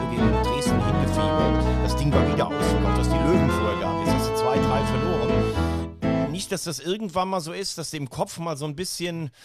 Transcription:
0.00 0.18 A1 medium
0.00 0.17 E3 medium
0.00 0.14 A3 medium
0.00 0.14 C4 medium
0.00 0.14 E4 medium
0.00 0.17 E4 medium
0.16 0.38 B1 loud
0.16 0.26 B2 medium
0.16 0.26 D#3 medium
0.16 0.30 F#3 medium
0.16 0.26 A3 medium
0.16 0.38 A3 medium
0.16 0.26 B3 medium
0.16 0.38 B3 medium
0.16 0.38 D#4 medium
0.16 0.26 F#4 loud
0.16 0.30 F#4 loud
0.32 0.42 A3 medium
0.32 0.42 A4 loud
0.44 0.66 B3 medium
0.44 0.68 B4 loud
0.65 1.35 F#1 loud
0.65 0.74 B2 medium
0.65 0.75 D#3 medium
0.65 0.78 F#3 medium
0.65 0.75 A3 medium
0.65 1.35 A3 medium
0.65 0.75 B3 medium
0.65 1.35 B3 medium
0.65 1.35 D#4 loud
0.65 0.75 F#4 medium
0.65 0.78 F#4 medium
0.80 0.91 G#3 medium
0.80 0.90 G#4 loud
0.92 1.03 F#3 medium
0.92 1.03 F#4 loud
1.16 1.60 D#3 medium
1.16 1.60 D#4 loud
1.38 2.08 B1 loud
1.38 1.47 B2 medium
1.38 1.48 D#3 medium
1.38 2.08 A3 medium
1.38 1.48 A3 medium
1.38 2.08 B3 medium
1.38 1.48 B3 loud
1.38 2.08 D#4 loud
1.38 1.48 F#4 loud
1.64 1.86 A3 medium
1.64 1.86 A4 medium
1.89 1.99 B3 medium
1.89 2.00 B4 medium
2.11 2.32 E2 loud
2.11 2.20 B2 medium
2.11 2.35 D3 medium
2.11 2.20 E3 medium
2.11 2.32 G#3 medium
2.11 2.21 G#3 medium
2.11 2.32 B3 medium
2.11 2.20 B3 loud
2.11 2.35 D4 loud
2.11 2.32 E4 medium
2.11 2.21 E4 medium
2.37 2.43 E3 medium
2.37 2.42 E4 medium
2.50 2.83 D3 medium
2.50 2.83 D4 loud
2.59 3.30 B1 loud
2.59 2.69 B2 medium
2.59 2.69 E3 medium
2.59 3.29 G#3 medium
2.59 2.69 G#3 medium
2.59 3.29 B3 medium
2.59 2.69 B3 loud
2.59 3.29 E4 loud
2.59 2.69 E4 medium
2.85 2.96 G#3 medium
2.85 2.96 G#4 medium
3.10 3.44 E3 medium
3.10 3.43 E4 loud
3.32 3.81 E2 loud
3.32 3.42 B2 medium
3.32 3.42 E3 medium
3.32 4.02 G#3 medium
3.32 3.42 G#3 medium
3.32 4.02 B3 medium
3.32 3.42 B3 loud
3.32 3.42 E4 loud
3.32 4.03 E5 medium
3.47 3.80 F3 medium
3.47 3.80 F4 loud
3.82 4.06 G1 medium
3.82 4.05 E3 medium
3.82 4.08 E4 medium
4.05 4.27 A1 medium
4.05 4.14 E3 medium
4.05 4.27 A3 medium
4.05 4.15 A3 medium
4.05 5.51 A3 medium
4.05 4.27 C4 medium
4.05 4.15 C4 loud
4.05 4.27 E4 medium
4.05 4.15 E4 medium
4.05 5.51 A4 loud
4.54 5.26 E1 medium
4.54 4.64 E3 medium
4.54 5.25 A3 medium
4.54 4.64 A3 medium
4.54 5.25 C4 medium
4.54 4.64 C4 medium
4.54 5.25 E4 loud
4.54 4.64 E4 medium
5.28 5.50 A1 loud
5.28 5.38 B2 medium
5.28 5.38 D3 medium
5.28 5.38 G#3 medium
5.28 5.49 A3 medium
5.28 5.38 B3 medium
5.28 5.50 C4 medium
5.28 5.50 E4 medium
5.28 5.38 E4 medium
5.53 5.75 E2 loud
5.53 5.74 G#3 medium
5.53 5.74 D4 medium
5.53 5.74 E4 medium
6.02 6.24 A1 medium
6.02 6.22 A2 medium
6.02 6.23 E3 medium
6.02 6.24 A3 medium
6.02 6.23 A3 medium
6.02 6.24 C4 soft
6.02 6.23 C4 medium
6.02 6.24 E4 medium
6.02 6.23 E4 medium
6.02 6.27 A4 medium

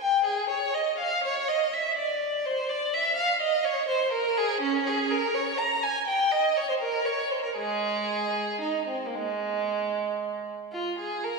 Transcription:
0.01 0.25 G5 medium
0.25 0.49 G#4 medium
0.49 0.73 C#5 medium
0.74 0.98 D#5 medium
0.99 1.22 F5 medium
1.24 1.47 C#5 medium
1.48 1.72 D#5 medium
1.73 1.97 E5 medium
1.97 2.43 D5 medium
2.46 2.69 C5 medium
2.69 2.93 D5 medium
2.94 3.17 E5 medium
3.16 3.40 F5 medium
3.41 3.64 D#5 medium
3.64 3.88 C#5 medium
3.88 4.11 C5 medium
4.12 4.37 A#4 medium
4.37 4.63 G#4 medium
4.61 4.86 C#4 medium
4.87 5.11 G#4 medium
5.10 5.34 A#4 medium
5.34 5.58 C#5 medium
5.58 5.82 A#5 medium
5.82 6.06 G#5 medium
6.07 6.31 G5 medium
6.31 6.55 D#5 medium
6.57 6.68 C#5 medium
6.69 6.74 C5 medium
6.80 7.05 A#4 medium
7.05 7.31 C#5 medium
7.30 7.43 C5 medium
7.43 7.56 A#4 medium
7.57 8.32 G#3 medium
7.57 8.60 G#4 medium
8.61 8.87 D#4 soft
8.88 9.06 C4 medium
9.06 9.14 A#3 soft
9.15 10.46 G#3 medium
10.72 10.97 F4 medium
10.98 11.23 G#4 medium
11.23 11.38 A#4 medium

